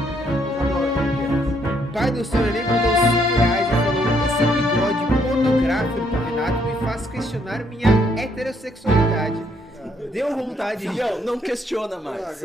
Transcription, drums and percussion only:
0.09 taiko medium
0.61 taiko medium
0.95 taiko medium
1.12 taiko mid medium
1.46 taiko medium
1.81 taiko mid soft
2.33 taiko medium
2.85 taiko medium
3.36 taiko medium
3.71 taiko medium
3.88 taiko mid medium
4.22 taiko medium
4.58 taiko mid medium
5.09 taiko medium
5.61 taiko medium
6.13 taiko medium
6.47 taiko medium
6.65 taiko mid medium
6.99 taiko medium
7.34 taiko mid soft
7.85 taiko medium
8.88 taiko medium

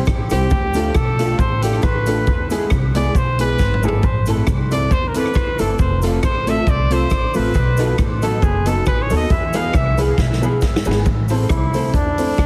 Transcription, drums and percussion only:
0.05 kick loud
0.05 cross-stick loud
0.05 cabasa medium
0.30 cross-stick medium
0.30 closed hi-hat medium
0.30 cabasa medium
0.50 kick loud
0.50 cabasa medium
0.74 closed hi-hat loud
0.74 cabasa medium
0.94 kick loud
0.94 cross-stick loud
0.94 cabasa medium
1.19 closed hi-hat medium
1.19 cabasa medium
1.39 kick loud
1.39 cabasa medium
1.62 closed hi-hat medium
1.62 cabasa medium
1.73 cross-stick medium
1.82 kick loud
1.82 cross-stick loud
1.82 cabasa medium
2.06 closed hi-hat medium
2.06 cabasa medium
2.27 kick loud
2.27 cabasa medium
2.50 closed hi-hat medium
2.50 cabasa medium
2.70 kick loud
2.70 cross-stick loud
2.70 cabasa medium
2.95 closed hi-hat medium
2.95 cabasa medium
3.15 kick loud
3.15 cabasa medium
3.39 closed hi-hat loud
3.39 cabasa medium
3.58 kick loud
3.58 snare medium
3.58 cabasa medium
3.74 mid tom medium
3.83 cabasa medium
3.88 floor tom loud
4.03 kick loud
4.03 cabasa medium
4.26 closed hi-hat medium
4.26 cabasa medium
4.47 kick loud
4.47 cross-stick loud
4.47 cabasa medium
4.71 closed hi-hat medium
4.71 cabasa medium
4.91 kick loud
4.91 cabasa medium
5.14 closed hi-hat medium
5.14 cabasa medium
5.26 cross-stick medium
5.34 kick loud
5.34 cross-stick loud
5.34 cabasa medium
5.59 closed hi-hat medium
5.59 cabasa medium
5.78 kick loud
5.78 cabasa medium
6.02 closed hi-hat medium
6.02 cabasa medium
6.23 kick loud
6.23 cross-stick loud
6.23 cabasa medium
6.47 closed hi-hat medium
6.47 cabasa medium
6.67 kick loud
6.67 cabasa medium
6.91 closed hi-hat medium
6.91 cabasa medium
7.10 kick loud
7.10 cross-stick loud
7.10 cabasa medium
7.34 open hi-hat soft
7.34 cabasa medium
7.54 kick loud
7.54 hi-hat pedal medium
7.54 cabasa medium
7.77 closed hi-hat medium
7.77 cabasa medium
7.98 kick loud
7.98 cross-stick loud
7.98 cabasa medium
8.22 closed hi-hat medium
8.22 cabasa medium
8.42 kick loud
8.42 cabasa medium
8.66 closed hi-hat loud
8.66 cabasa medium
8.86 kick medium
8.86 cross-stick loud
8.86 cabasa medium
9.10 open hi-hat medium
9.10 cabasa medium
9.30 kick loud
9.30 hi-hat pedal medium
9.30 cabasa medium
9.53 closed hi-hat medium
9.53 cabasa medium
9.73 kick loud
9.73 cross-stick loud
9.73 cabasa medium
9.98 closed hi-hat medium
9.98 cabasa medium
10.18 kick loud
10.18 snare medium
10.18 cabasa medium
10.33 snare medium
10.43 cabasa medium
10.61 kick loud
10.61 snare medium
10.61 cabasa medium
10.76 snare loud
10.85 cabasa medium
10.91 snare loud
11.05 kick loud
11.05 cabasa medium
11.28 open hi-hat medium
11.28 cabasa medium
11.49 kick loud
11.49 cross-stick loud
11.49 hi-hat pedal medium
11.49 cabasa medium
11.74 open hi-hat medium
11.74 cabasa medium
11.94 kick loud
11.94 hi-hat pedal medium
11.94 cabasa medium
12.18 open hi-hat loud
12.18 cabasa medium
12.37 kick loud
12.37 cross-stick loud
12.37 cabasa medium

